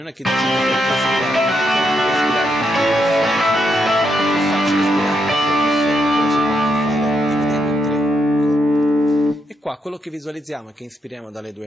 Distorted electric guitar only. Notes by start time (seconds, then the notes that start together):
0.26 C3 G3 C4
0.43 C3 G3 C4
0.58 C3 G3 C4
0.74 C3 G3 C4
0.90 C3 G3 C4
1.05 C3 G3 C4
1.20 C3 G3 C4
1.36 C3 G3 C4
1.51 D3 A3 D4
1.67 D3 A3 D4
1.83 D3 A3 D4
1.98 D3 A3 D4
2.15 D3 A3 D4
2.30 D3 A3 D4
2.46 D3 A3 D4
2.62 A2 E3 A3
2.77 A2 E3 A3
2.93 A2 E3 A3
3.09 A2 E3 A3
3.25 A2 E3 A3
3.40 A2 E3 A3
3.56 A2 E3 A3
3.72 A2 E3 A3
3.87 A2 E3 A3
4.02 G2 D3 G3
4.19 G2 D3 G3
4.35 G2 D3 G3
4.51 G2 D3 G3
4.67 G2 D3 G3
4.82 G2 D3 G3
4.98 G2 D3 G3
5.13 G2 D3 G3
5.29 D3 A3
5.33 D4